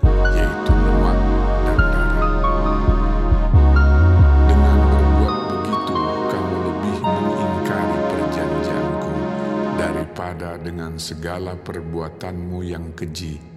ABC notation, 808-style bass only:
X:1
M:4/4
L:1/8
Q:1/4=137
K:Ebm
V:1 name="808-style bass" clef=bass
G,,,2 z G,,,4- G,,, | E,,,4- E,,, E,,,2 E,,, | D,,2 F,, D,,4- D,, | z8 |
z8 | z8 |]